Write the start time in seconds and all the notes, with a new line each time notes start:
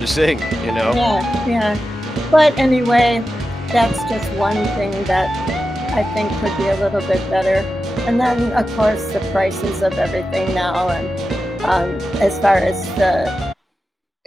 Already playing: C2
0.10 C#2 C#3 G#3, kick, snare, ride
0.38 E5, snare, ride
0.51 F2 C#3 A#3 C#5, kick, snare, ride
0.69 A5
0.79 C#3 G#3 E5, snare, ride
0.92 C#2 C#3 B3, kick, snare, ride
0.97 C#5
1.10 A5
1.20 G#5, snare, ride
1.33 F2 C#3 A#3, kick, snare, ride
1.61 C#3 G#3, snare, ride
1.75 G#2 C#3 G#3, kick, snare, ride
2.03 snare, ride
2.16 A#2 C#3 A#3, kick, snare, ride
2.44 C#3 G#3, snare, ride
2.57 C#3 B3, kick, snare, ride
2.85 snare, ride
2.98 B2 C#3 A#3, kick, snare, ride
3.26 G#2 C#3 G#3, snare, ride
3.40 F#1 F#2 C#3, kick, snare, ride
3.68 E5, snare, ride
3.81 A#1 F#2 D#3 C#5, kick, snare, ride
3.98 A5
4.09 F#2 C#3 E5, snare, ride
4.23 F#1 F#2 E3 C#5, kick, snare, ride
4.41 A5
4.51 snare, ride
4.56 F#5
4.64 A#1 F#2 D#3, kick, snare, ride
4.92 F#2 C#3, snare, ride
5.05 C#2 F#2 C#3, kick, snare, ride
5.10 A5
5.22 A5
5.34 snare, ride
5.47 D#2 F#2 D#3 F#5, kick, snare, ride
5.75 F#2 C#3, snare, ride
5.89 F#2 E3, kick, snare, ride
6.04 A5
6.17 snare, ride
6.30 E2 F#2 D#3, kick, snare
6.45 A#5, snare
6.57 C#2 F#2 C#3 C#5, snare
6.71 F#1 F#2 C#3 E5, kick, snare, closed hi-hat
6.99 C#5, snare, closed hi-hat
7.13 A#1 F#2 D#3, kick, snare, closed hi-hat
7.41 F#2 C#3 C5, snare, closed hi-hat
7.55 F#1 F#2 E3 C#5, kick, snare, closed hi-hat
7.83 snare, closed hi-hat
7.96 A#1 F#2 D#3 C5, kick, snare, closed hi-hat
8.25 F#2 C#3 A#4, snare, closed hi-hat
8.38 C#2 F#2 C#3, kick, snare, closed hi-hat
8.67 snare, closed hi-hat
8.80 D#2 F#2 D#3 C#5, kick, snare, closed hi-hat
9.09 F#2 C#3 E5, snare, closed hi-hat
9.22 F#2 E3, kick, snare, closed hi-hat
9.39 A4
9.51 F#4, snare, closed hi-hat
9.64 E2 F#2 D#3, kick, snare, closed hi-hat
9.91 C#2 F#2 C#3 C#5, snare, closed hi-hat
10.05 F#1 F#2 C#3 E5, kick, snare, closed hi-hat
10.33 C#5, snare, closed hi-hat
10.47 A#1 F#2 D#3, kick, snare, closed hi-hat
10.74 F#2 C#3 C5, snare, closed hi-hat
10.88 F#1 F#2 E3 C#5, kick, snare, closed hi-hat
11.17 snare, closed hi-hat
11.30 A#1 F#2 D#3 C5, kick, snare, closed hi-hat
11.58 F#2 C#3 A#4, snare, closed hi-hat
11.71 C#2 F#2 C#3, kick, snare, closed hi-hat
11.99 snare, closed hi-hat
12.13 D#2 F#2 D#3 D#5, kick, snare, closed hi-hat
12.29 F#5
12.41 F#2 C#3 D#5, snare, closed hi-hat
12.54 F#2 E3 D#5, kick, snare, closed hi-hat
12.71 F#5
12.83 F#5, snare, closed hi-hat
12.96 E2 F#2 D#3, kick, snare, closed hi-hat
13.25 C#2 F#2 C#3 F#5, snare, closed hi-hat
13.38 C#2 C#3 G#3 F5, kick, snare, closed hi-hat